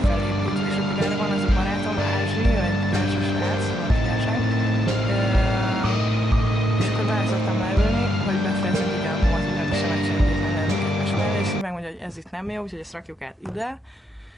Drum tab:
CC |xxxxxxxx|xxxxxxxx|xxxxxxxx|
SD |--o---oo|--o---oo|--o---oo|
BD |o--o-o--|o--o-o--|o--o-o--|